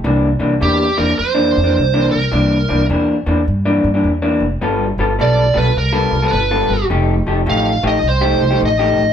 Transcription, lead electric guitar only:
X:1
M:4/4
L:1/16
Q:"Swing" 1/4=105
K:Cmix
V:1 name="Lead electric guitar"
z4 G2 B2 c6 B2- | B4 z12 | z4 d2 =B2 _B3- B/2 B/2 =B4 | z4 f2 _e2 c4 e4 |]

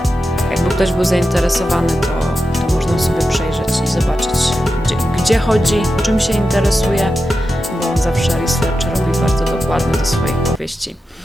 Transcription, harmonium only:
X:1
M:4/4
L:1/16
Q:"Swing 16ths" 1/4=91
K:Edor
V:1 name="Harmonium"
[E,B,DG]6 [E,B,DG]8- [E,B,DG]2 | [E,A,CF]6 [E,A,CF]8- [E,A,CF]2 | [E,A,CF]6 [E,A,CF]4 [E,A,CA] z2 [E,A,CF]3 | [E,B,DG]6 [E,B,DG]8- [E,B,DG]2 |]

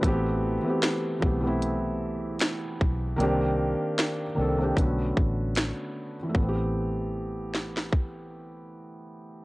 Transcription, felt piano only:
X:1
M:4/4
L:1/16
Q:"Swing 16ths" 1/4=76
K:Ador
V:1 name="Felt piano"
F z12 z3 | z16 | z16 |]
V:2 name="Felt piano"
[E,A,B,CG]3 [E,A,B,CG]3 [E,A,B,CG] [E,A,B,CE]6- [E,A,B,CE] z2 | [_E,_B,CDG]4- [E,B,CDG] z [E,B,CDA] [E,B,CDG] [D,A,=B,^CF]6- [D,A,B,CF] z | [E,A,B,CG]16 |]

